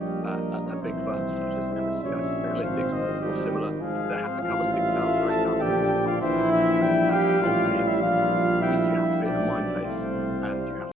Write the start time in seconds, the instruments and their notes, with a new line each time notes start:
Already playing: tuba A#1, trombone G3, french horn G3, flugelhorn G4, cornet D#5
0.23 trombone A#3, flugelhorn A#4
0.67 trombone C#4, flugelhorn C#5
0.82 tuba C2, french horn E3, trombone C4, flugelhorn C5, cornet E5
1.14 french horn F3
1.43 french horn G3
1.73 french horn G#3, trombone E4, flugelhorn E5
2.02 tuba A#1, french horn G3, trombone C#4, flugelhorn C#5, cornet E5
2.47 trombone C4, flugelhorn C5
2.61 tuba G#1, french horn F3, trombone C4, flugelhorn C5, cornet F5
2.91 french horn D#3, cornet D#5
3.20 french horn F3, trombone G3, flugelhorn G4
3.51 french horn D#3
3.80 french horn F3, trombone G#3, flugelhorn G#4, cornet F5
4.27 trombone C4, flugelhorn C5
4.40 tuba A1, french horn F3, trombone F4, flugelhorn F5, cornet F5
4.73 french horn G3, cornet E5
5.03 french horn A3
5.29 trombone A4, flugelhorn A5
5.33 french horn F3
5.60 tuba A#1, french horn D3, trombone G4, cornet D5, flugelhorn G5
6.06 trombone F4, flugelhorn F5
6.21 tuba A#1, french horn E3, trombone E4, cornet C5, flugelhorn E5
6.52 cornet E5
6.81 french horn G3, cornet G5
7.11 trombone G4, cornet F5, flugelhorn G5
7.42 tuba A1, trombone F4, flugelhorn F5
7.87 trombone E4, flugelhorn E5
8.01 tuba A#1, trombone F4, cornet F5, flugelhorn F5
8.62 trombone E4, flugelhorn E5, cornet G5
8.92 cornet G5
9.23 tuba B1, french horn F3, trombone D4, flugelhorn D5
9.54 french horn G3
9.84 tuba C2, french horn A3, trombone C4, flugelhorn C5, cornet F5
10.47 french horn G3
10.78 french horn F3